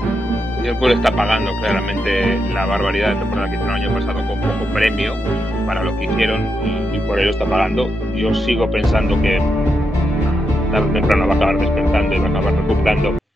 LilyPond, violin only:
\new Staff \with { instrumentName = "Violin" } { \time 4/4 \key d \minor \tempo 4 = 109 g''4. a''8 bes''4. c'''8 | bes''4. a''8 g''4. g''8 | e''2 a''4 g''4 | e''2. r4 |
r1 | r1 | }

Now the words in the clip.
Liverpool está pagando claramente la barbaridad de temporada que hicieron el año pasado con poco premio para lo que hicieron y, por ello está pagando. Yo sigo pensando que ah, tarde o temprano va a acabar despertando y va a acabar recuperando.